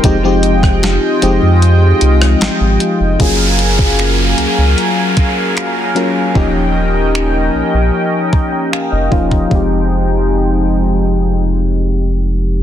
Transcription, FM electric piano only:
\new Staff \with { instrumentName = "FM electric piano" } { \time 4/4 \key f \minor \tempo 4 = 76 << { r1 | r1 | r2 r8 bes''16 g''16 f''16 ees''8. | r1 | } \\ { <f aes c' ees' g'>16 <f aes c' ees' g'>8. r8 <f aes c' ees' g'>4~ <f aes c' ees' g'>16 r4 r16 | <ges bes des' f' aes'>4~ <ges bes des' f' aes'>16 r2 r16 <ges bes des' f' bes'>16 r16 | <f bes des' ees' g'>4~ <f bes des' ees' g'>16 r2 r16 <f bes des' ees' f'>16 r16 | <f aes c' ees' g'>1 | } >> }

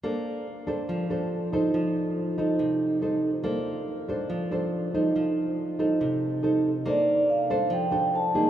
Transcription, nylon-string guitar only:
\new Staff \with { instrumentName = "Nylon-string guitar" } { \time 4/4 \key bes \major \tempo 4 = 141 << { <d' a' c''>4 r8 <d' a' c''>4 <d' a' c''>4 <ees' a' c''>8~ | <ees' a' c''>4. <ees' a' c''>4. <ees' a' c''>8 r8 | <d' a' c''>4 r8 <d' a' c''>4 <d' a' c''>4 <ees' a' c''>8~ | <ees' a' c''>4. <ees' a' c''>4. <ees' a' c''>8 r8 |
<d' a' c''>4. <d' a' c''>4 <d' a' c''>4 <bes ees' aes'>8 | } \\ { bes2 f2 | f2 c2 | bes2 f2 | f2 c2 |
bes2 f2 | } >> }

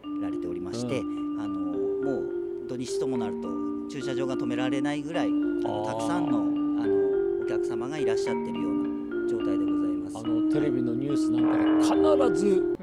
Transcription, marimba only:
\new Staff \with { instrumentName = "Marimba" } { \time 9/8 \key g \minor \tempo 4. = 71 d'8 f'4 d'8 d'8 d'8 g'8 f'8 f'8~ | f'8 g'8 bes8 d'4 f'8 d'8 d'4 | d'8 f'4 d'8 d'8 d'8 g'8 f'8 f'8~ | f'8 g'8 bes8 d'4 f'8 d'8 d'4 |
ees'8 f'4 ees'8 ees'8 ees'8 g'8 f'8 f'8 | }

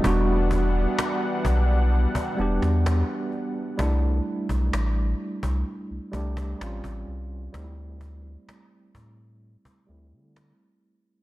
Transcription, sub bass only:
\new Staff \with { instrumentName = "Sub bass" } { \clef bass \time 4/4 \key e \minor \tempo 4 = 64 e,,4 r8 b,,8. r16 e,,16 e,8 r8. | c,8 r16 b,,16 a,,8 r16 c,16 r16 c,16 c,8 a,,16 a,,16 bis,,8 | d,4 r8 a,8. r16 d,16 d8 r8. | }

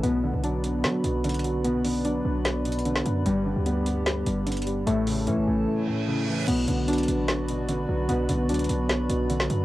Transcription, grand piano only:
\new Staff \with { instrumentName = "Grand piano" } { \clef bass \time 4/4 \key b \minor \tempo 4 = 149 b,8 d8 fis8 b4 b,8 d8 fis8 | b,8 d8 fis8 b4 b,8 d8 fis8 | g,8 d8 g8 b4 g,8 d8 g8 | a,8 cis8 e8 a4 a,8 cis8 e8 |
b,8 d8 fis8 b4 b,8 d8 fis8 | b,8 d8 fis8 b4 b,8 d8 fis8 | }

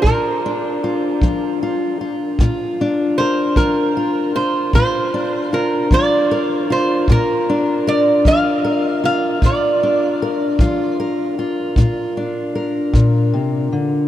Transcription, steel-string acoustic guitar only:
\new Staff \with { instrumentName = "Steel-string acoustic guitar" } { \time 12/8 \key bes \major \tempo 4. = 51 << { f'8 d'8 f'8 f'8 f'8 f'8 f'8 d'8 bes'8 f'8 f'8 f'8 | f'8 d'8 f'8 f'8 bes'8 f'8 f'8 d'8 bes'8 f'8 bes'8 f'8 | f'8 d'8 bes'8 f'8 bes'8 f'8 f'8 d'8 bes'2 | } \\ { bes,4 r8 f4 r8 bes,4 r8 f4 r8 | bes,4 r8 f4 r8 bes,4 r8 f4 r8 | bes,4 r8 f4 r8 bes,4 r8 bes,8 c8 d8 | } >> }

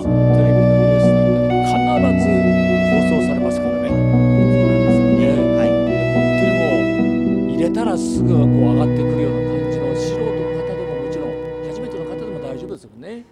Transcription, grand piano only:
\new Staff \with { instrumentName = "Grand piano" } { \time 4/4 \key e \dorian \tempo 4 = 57 b,,16 b16 fis16 fis'16 b16 fis16 fis'16 b16 fis,16 b16 fis16 fis'16 b16 fis16 fis'16 b16 | b,,16 b16 g16 e'16 b16 g16 e'16 b16 b,16 b16 g16 e'16 b16 g16 e'16 b16 | <b,, b, fis b dis' b'>1 | }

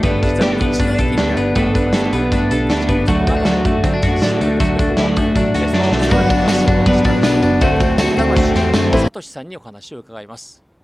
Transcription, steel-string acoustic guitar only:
\new Staff \with { instrumentName = "Steel-string acoustic guitar" } { \time 4/4 \key g \major \tempo 4 = 158 <g a d' g' b'>8 <d' g' b'>8 <g a d' g' b'>8 <d' g' b'>8 <a d' g' b'>8 <d' g' b'>8 <g a d' g' b'>8 <d' g' b'>8 | <g a d' g' b'>8 <d' g' b'>8 <g a d' g' b'>8 <d' g' b'>8 <a d' g' b'>8 <d' g' b'>8 <g a d' g' b'>8 <d' g' b'>8 | <d fis a d' fis'>8 <a d' fis'>8 <d fis a d' fis'>8 <a d' fis'>8 <fis a d' fis'>8 <a d' fis'>8 <d fis a d' fis'>8 <a d' fis'>8 | <d fis a d' fis'>8 <a d' fis'>8 <d fis a d' fis'>8 <a d' fis'>8 <fis a d' fis'>8 <a d' fis'>8 <d fis a d' fis'>8 <a d' fis'>8 |
<g b d' fis'>8 <b d' fis'>8 <g b d' fis'>8 <b d' fis'>8 <g b d' fis'>8 <b d' fis'>8 <g b d' fis'>8 <b d' fis'>8 | <d a c' fis'>8 <a c' fis'>8 <d a c' fis'>8 <a c' fis'>8 <d a c' fis'>8 <a c' fis'>8 <d a c' fis'>8 <g c' e'>8 | }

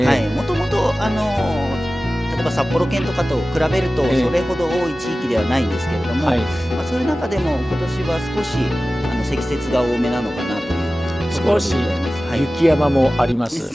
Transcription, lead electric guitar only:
\new Staff \with { instrumentName = "Lead electric guitar" } { \time 4/4 \key fis \dorian \tempo 4 = 90 b'8. cis''4 b'16 ais'4. cis''8 | \key b \dorian b'8 gis'4 fis'8 fis'4 fis'4 | gis'8 a'8 b'8 b'4 r8 fis'4 | gis'8 gis'8 a'8 a'2 cis''8~ |
cis''8. b'16 b'8 cis''8 b'4. b'8 | }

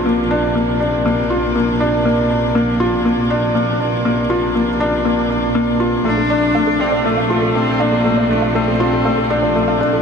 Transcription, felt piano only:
\new Staff \with { instrumentName = "Felt piano" } { \time 4/4 \key bes \major \tempo 4 = 120 bes8 d'8 bes8 d'8 bes8 f'8 bes8 d'8 | bes8 d'8 bes8 f'8 bes8 d'8 bes8 d'8 | bes8 f'8 bes8 d'8 bes8 d'8 bes8 f'8 | a8 d'8 a8 d'8 a8 f'8 a8 d'8 |
a8 d'8 a8 f'8 a8 d'8 a8 d'8 | }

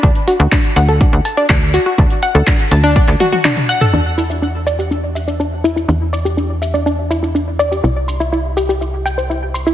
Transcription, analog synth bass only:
\new Staff \with { instrumentName = "Analog synth bass" } { \clef bass \time 4/4 \key e \minor \tempo 4 = 123 d,16 r8 d,16 r8 d,8 r16 d,16 r8 d,8 r8 | d,16 r8 d,16 r8 d,8 r16 d,16 r4. | e,1 | e,1 |
c,1 | }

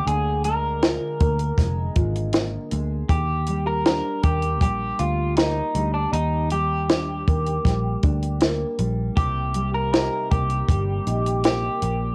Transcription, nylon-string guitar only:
\new Staff \with { instrumentName = "Nylon-string guitar" } { \time 4/4 \key ees \major \tempo 4 = 79 d8 aes8 f'8 bes8 aes8 f'8 bes8 aes8 | r8 g8 d'8 bes8 g4 bes8 g8~ | g8 g8 d'8 bes8 g8 d'8 bes8 g8 | c8 g8 ees'8 bes8 g8 ees'8 bes8 bes,8 | }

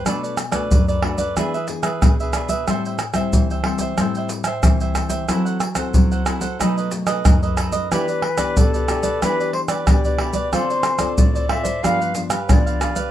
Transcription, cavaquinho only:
\new Staff \with { instrumentName = "Cavaquinho" } { \time 4/4 \key e \phrygian \tempo 4 = 92 <d' a' b' d''>16 <a' b' d''>16 r16 <a' b' d''>8 <a' b' d''>16 <d' a' b' d''>16 <a' b' d''>16 <d' gis' b' e''>16 <gis' b' e''>16 r16 <gis' b' e''>8 <gis' b' e''>16 <d' gis' b' e''>16 <gis' b' e''>16 | <a' c'' e'' g''>16 <c'' e'' g''>16 r16 <c'' e'' g''>8 <c'' e'' g''>16 <a' c'' e'' g''>16 <c'' e'' g''>16 <a' c'' e'' g''>16 <c'' e'' g''>16 r16 <c'' e'' g''>8 <c'' e'' g''>16 <a' c'' e'' g''>16 <c'' e'' g''>16 | <e' a' c'' fis''>16 <a' c'' fis''>16 r16 <a' c'' fis''>8 <a' c'' fis''>16 <e' a' c'' fis''>16 <a' c'' fis''>16 <dis' a' b' dis''>16 <a' b' dis''>16 r16 <a' b' dis''>8 <a' b' dis''>16 <dis' a' b' dis''>16 <a' b' dis''>16 | <e' g' b' d''>16 <g' b' d''>16 r16 <g' b' d''>8 <g' b' d''>16 <e' g' b' d''>16 <g' b' d''>16 <e' g' b' d''>16 <g' b' d''>16 r16 <g' b' d''>8 <g' b' d''>16 <e' g' b' d''>16 <g' b' d''>16 |
<f' a' c'' d''>16 <a' c'' d''>16 r16 <a' c'' d''>8 <a' c'' d''>16 <f' a' c'' d''>16 <a' c'' d''>16 <d' g' b' f''>16 <g' b' f''>16 r16 <g' b' f''>8 <g' b' f''>16 <d' g' b' f''>16 <g' b' f''>16 | }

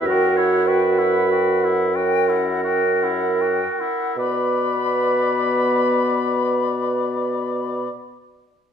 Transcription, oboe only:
\new Staff \with { instrumentName = "Oboe" } { \time 6/8 \key b \minor \tempo 4. = 26 fis'16 e'16 fis'16 e'16 fis'16 e'16 fis'16 e'16 fis'16 e'16 fis'16 e'16 | d''2. | }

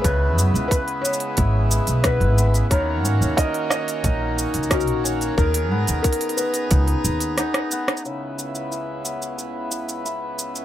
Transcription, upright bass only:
\new Staff \with { instrumentName = "Upright bass" } { \clef bass \time 4/4 \key cis \dorian \tempo 4 = 90 cis,8 fis,16 cis,16 r4 gis,,8 r16 b,,8 gis,,8 r16 | dis,8 gis,16 dis,16 r4 ais,,8 r16 cis,8 ais,,8 r16 | dis,8 gis,16 dis,16 r4 cis,16 r16 dis,8 r4 | r1 | }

